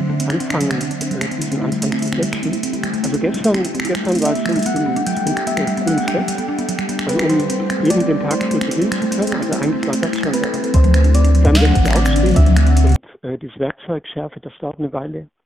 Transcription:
Already playing: D3 D4 C5 E5 F#5
0.10 A3
0.20 C4, closed hi-hat
0.30 D4, finger snap, closed hi-hat
0.40 C4, closed hi-hat
0.50 D4, finger snap, closed hi-hat
0.60 F#3, closed hi-hat
0.70 A3, finger snap, closed hi-hat
0.81 C4, closed hi-hat
0.91 D4, closed hi-hat
1.01 A3 C4, closed hi-hat
1.11 G3, closed hi-hat
1.21 A3 G4, finger snap, closed hi-hat
1.29 C4 E4, closed hi-hat
1.41 E4, closed hi-hat
1.52 C4, closed hi-hat
1.62 E4
1.72 G3, closed hi-hat
1.82 A3, closed hi-hat
1.92 C4, finger snap, closed hi-hat
1.97 G5, closed hi-hat
2.02 E4, closed hi-hat
2.06 closed hi-hat
2.07 closed hi-hat
2.12 C4, finger snap
2.23 G3, closed hi-hat
2.33 A3, finger snap, closed hi-hat
2.43 C4, closed hi-hat
2.53 E4, closed hi-hat
2.63 C4, closed hi-hat
2.73 E4, closed hi-hat
2.83 G3, finger snap, closed hi-hat
2.93 A3, closed hi-hat
3.04 C4, closed hi-hat
3.14 E4, closed hi-hat
3.24 C4
3.34 G3, closed hi-hat
3.44 A3, closed hi-hat
3.54 C4, finger snap, closed hi-hat
3.64 E4, closed hi-hat
3.74 C4, closed hi-hat
3.80 finger snap
3.85 E4, closed hi-hat
3.95 G3, finger snap, closed hi-hat
4.05 A3, closed hi-hat
4.08 closed hi-hat
4.12 closed hi-hat
4.15 C4, closed hi-hat
4.19 closed hi-hat
4.22 closed hi-hat
4.25 G3 D4 E5, closed hi-hat
4.35 B3, closed hi-hat
4.46 F#3 A4, finger snap, closed hi-hat
4.49 D4, closed hi-hat
4.52 closed hi-hat
4.56 G3, closed hi-hat
4.59 closed hi-hat
4.62 B3, closed hi-hat
4.66 F#5, closed hi-hat
4.76 D4, closed hi-hat
4.86 B3
4.96 D4, closed hi-hat
5.06 F#3 G5, closed hi-hat
5.17 G3, closed hi-hat
5.27 B3, closed hi-hat
5.37 D4, finger snap, closed hi-hat
5.47 B3 E5, closed hi-hat
5.57 F#3, finger snap, closed hi-hat
5.62 G5
5.67 G3, closed hi-hat
5.77 B3, closed hi-hat
5.87 D4 F#5, closed hi-hat
5.98 B3, closed hi-hat
6.08 D4 G5, finger snap, closed hi-hat
6.18 F#3
6.28 G3, closed hi-hat
6.38 B3, closed hi-hat
6.48 D4
6.59 B3, closed hi-hat
6.69 F#3, closed hi-hat
6.79 G3, finger snap, closed hi-hat
6.89 B3, closed hi-hat
6.99 D4, finger snap, closed hi-hat
7.09 B3 B4, closed hi-hat
7.19 D4, finger snap, closed hi-hat
7.29 F#3 C5, closed hi-hat
7.40 G3, closed hi-hat
7.50 A3 C4, closed hi-hat
7.60 E4
7.70 C4, finger snap, closed hi-hat
7.77 G3 E4
7.85 closed hi-hat
7.90 A3 C4 D5, closed hi-hat
8.00 C4, closed hi-hat
8.11 E4
8.21 C4
8.31 E4 C5, closed hi-hat
8.41 G3, finger snap, closed hi-hat
8.49 A3 G5, closed hi-hat
8.61 C4, finger snap, closed hi-hat
8.71 E4, closed hi-hat
8.82 C4, closed hi-hat
8.92 G3, finger snap, closed hi-hat
9.02 A3, closed hi-hat
9.12 C4, closed hi-hat
9.22 E4, closed hi-hat
9.27 closed hi-hat
9.32 C4, finger snap
9.42 E4, closed hi-hat
9.52 G3, closed hi-hat
9.62 A3, closed hi-hat
9.73 C4
9.83 E4, finger snap, closed hi-hat
9.93 C4, closed hi-hat
10.03 G3, finger snap, closed hi-hat
10.13 E4, finger snap, closed hi-hat
10.16 finger snap
10.18 finger snap
10.21 G3, finger snap
10.23 finger snap, closed hi-hat
10.29 finger snap
10.31 C4 B4, finger snap, closed hi-hat
10.43 A4, finger snap, closed hi-hat
10.54 A3, closed hi-hat
10.64 A4, closed hi-hat
10.74 D2 D3 F#3 C5, kick, closed hi-hat
10.84 A3, closed hi-hat, low conga
10.90 D4
10.94 C4, finger snap, closed hi-hat
11.04 D4, closed hi-hat
11.14 C4 D5, closed hi-hat
11.24 D4, closed hi-hat
11.35 F#3 F#5, closed hi-hat
11.45 A3, kick, closed hi-hat
11.55 C4 E5 F#5, snare, closed hi-hat
11.65 D4, finger snap, closed hi-hat, low conga
11.75 A1 C4, kick, closed hi-hat
11.85 F#3, finger snap, closed hi-hat, shaker
11.88 finger snap
11.91 finger snap
11.93 A3 D5, finger snap, closed hi-hat
12.06 C4, finger snap, closed hi-hat, shaker
12.16 D4, closed hi-hat
12.26 C4, closed hi-hat, low conga
12.29 closed hi-hat
12.31 closed hi-hat
12.34 D2 D4, kick, closed hi-hat
12.36 E5, closed hi-hat
12.46 F#3, closed hi-hat, low conga
12.56 A3 F#5, finger snap, closed hi-hat
12.66 C4, closed hi-hat
12.77 D4, closed hi-hat
12.87 C4, closed hi-hat
12.89 closed hi-hat
12.92 closed hi-hat

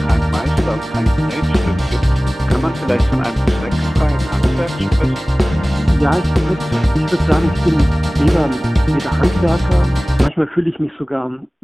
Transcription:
Already playing: D#3 A#3 D4 G4 A#4
0.09 D#2, kick, closed hi-hat, tambourine, muted conga
0.22 closed hi-hat
0.33 closed hi-hat, tambourine, muted conga
0.45 D#2, closed hi-hat
0.57 D#3, kick, snare, tambourine, high conga
0.70 closed hi-hat
0.82 closed hi-hat, tambourine
0.94 A#2, closed hi-hat
1.06 kick, closed hi-hat, muted conga
1.18 D#3, closed hi-hat
1.29 closed hi-hat, tambourine, muted conga
1.42 D#2, closed hi-hat
1.54 kick, snare, tambourine, high conga
1.65 F2, closed hi-hat, high conga
1.78 C2 C4, open hi-hat, tambourine
1.90 B1, closed hi-hat
2.02 C2, kick, closed hi-hat, tambourine, muted conga
2.16 closed hi-hat
2.27 closed hi-hat, tambourine, muted conga
2.39 C2, closed hi-hat
2.50 C3, kick, snare, tambourine, high conga
2.64 closed hi-hat
2.74 closed hi-hat, tambourine, low conga
2.88 G2, closed hi-hat
2.98 muted fingered electric bass stroke, kick, closed hi-hat, tambourine, muted conga
3.12 C3, closed hi-hat
3.22 closed hi-hat, muted conga
3.36 C2, closed hi-hat
3.47 kick, snare, tambourine, high conga
3.59 closed hi-hat, high conga
3.71 D#2 F4, open hi-hat, tambourine
3.84 closed hi-hat
3.95 C2, kick, closed hi-hat, tambourine, muted conga
4.08 closed hi-hat
4.19 closed hi-hat, tambourine, muted conga
4.32 C2, closed hi-hat
4.43 C3, kick, snare, tambourine, high conga
4.56 closed hi-hat
4.67 closed hi-hat, tambourine, low conga
4.79 G2, closed hi-hat
4.91 muted fingered electric bass stroke, kick, closed hi-hat, tambourine, muted conga
5.03 C3, closed hi-hat
5.15 closed hi-hat, tambourine, muted conga
5.28 C2, closed hi-hat
5.40 kick, snare, tambourine, high conga
5.51 D#2, closed hi-hat, high conga
5.62 C#2, open hi-hat, tambourine, high conga
5.76 D2, closed hi-hat
5.88 D#2 D#3 A#3 G4, kick, closed hi-hat, tambourine, muted conga
6.00 closed hi-hat
6.12 closed hi-hat, tambourine, muted conga
6.24 D#2, closed hi-hat
6.36 D#3, kick, snare, tambourine, high conga
6.49 closed hi-hat
6.60 closed hi-hat, tambourine, low conga
6.71 A#2, snare, closed hi-hat
6.83 kick, closed hi-hat, tambourine, muted conga
6.95 D#3, closed hi-hat
7.07 closed hi-hat, tambourine, muted conga
7.20 D#2, closed hi-hat
7.32 kick, snare, tambourine, high conga
7.43 F2, closed hi-hat, high conga
7.55 C#2, open hi-hat, tambourine
7.67 D2, closed hi-hat
7.79 D#2, kick, closed hi-hat, tambourine, muted conga
7.91 closed hi-hat
8.03 closed hi-hat, tambourine, muted conga
8.15 D#2, closed hi-hat
8.27 D#3, kick, snare, tambourine, high conga
8.40 closed hi-hat
8.52 closed hi-hat, tambourine
8.64 A#2, closed hi-hat
8.75 kick, closed hi-hat, tambourine, muted conga
8.87 D#3, closed hi-hat
8.99 closed hi-hat, tambourine, muted conga
9.11 D#2, closed hi-hat
9.23 kick, snare, tambourine, high conga
9.36 F2, closed hi-hat, high conga
9.47 C2 C4, open hi-hat, tambourine
9.59 B1, closed hi-hat
9.71 C2, kick, closed hi-hat, tambourine, muted conga
9.84 closed hi-hat
9.95 closed hi-hat, tambourine, muted conga
10.08 C2, closed hi-hat
10.19 C3, kick, snare, tambourine, high conga

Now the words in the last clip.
keinen Meister und kein Gesellenstück gibt. Kann man vielleicht von einem zweckfreien Handwerk sprechen? Ja, ich würde ich würd sagen, ich bin weder, weder Handwerker, manchmal fühle ich mich sogar